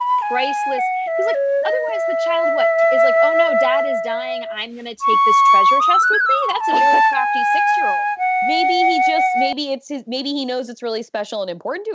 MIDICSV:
0, 0, Header, 1, 2, 480
1, 0, Start_track
1, 0, Key_signature, 4, "major"
1, 0, Tempo, 1127820
1, 813, Time_signature, 3, 2, 24, 8
1, 813, Tempo, 1084991
1, 1293, Tempo, 1020408
1, 2253, Tempo, 1071429
1, 3213, Tempo, 1027397
1, 4310, End_track
2, 0, Start_track
2, 0, Title_t, "Flute"
2, 0, Program_c, 0, 73
2, 0, Note_on_c, 0, 83, 77
2, 94, Note_on_c, 0, 80, 71
2, 101, Note_off_c, 0, 83, 0
2, 334, Note_on_c, 0, 78, 66
2, 340, Note_off_c, 0, 80, 0
2, 457, Note_on_c, 0, 76, 61
2, 463, Note_off_c, 0, 78, 0
2, 572, Note_on_c, 0, 73, 67
2, 579, Note_off_c, 0, 76, 0
2, 694, Note_on_c, 0, 75, 64
2, 700, Note_off_c, 0, 73, 0
2, 806, Note_on_c, 0, 76, 76
2, 812, Note_off_c, 0, 75, 0
2, 2009, Note_off_c, 0, 76, 0
2, 2244, Note_on_c, 0, 85, 89
2, 2596, Note_on_c, 0, 87, 76
2, 2602, Note_off_c, 0, 85, 0
2, 2653, Note_on_c, 0, 88, 57
2, 2660, Note_off_c, 0, 87, 0
2, 2698, Note_on_c, 0, 90, 62
2, 2705, Note_off_c, 0, 88, 0
2, 2747, Note_on_c, 0, 92, 61
2, 2754, Note_off_c, 0, 90, 0
2, 2776, Note_on_c, 0, 90, 58
2, 2783, Note_off_c, 0, 92, 0
2, 2801, Note_on_c, 0, 88, 64
2, 2808, Note_off_c, 0, 90, 0
2, 2839, Note_on_c, 0, 87, 61
2, 2846, Note_off_c, 0, 88, 0
2, 2875, Note_on_c, 0, 85, 58
2, 2881, Note_off_c, 0, 87, 0
2, 2920, Note_on_c, 0, 83, 65
2, 2927, Note_off_c, 0, 85, 0
2, 2956, Note_on_c, 0, 81, 89
2, 2963, Note_off_c, 0, 83, 0
2, 3191, Note_on_c, 0, 80, 86
2, 3197, Note_off_c, 0, 81, 0
2, 3679, Note_off_c, 0, 80, 0
2, 3682, Note_on_c, 0, 78, 87
2, 4310, Note_off_c, 0, 78, 0
2, 4310, End_track
0, 0, End_of_file